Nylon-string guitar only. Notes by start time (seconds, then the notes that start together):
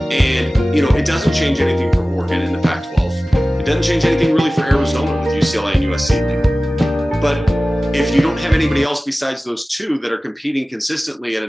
Already playing: D#3 F#3 A#3 F4
0.56 F#3 A#3 F4
1.24 D#3 F#3 A#3 F4
1.60 F3 C4 D#4 A#4
2.29 C4 D#4 A#4
3.33 F3 C4 D#4 A#4
4.02 F3 C4 D#4 A#4
4.71 D#3 A#3 D4 G4
5.06 A#3 D4 G4
6.08 D#3 A#3 D4 G4
6.79 A#3 D4 G4
7.47 A#2 F3 D4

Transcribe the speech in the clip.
And, you know, it doesn't change anything for Oregon in the Pac 12. It doesn't change anything really for Arizona with UCLA and USC leaving. But if you don't have anybody else besides those two that are competing consistently at a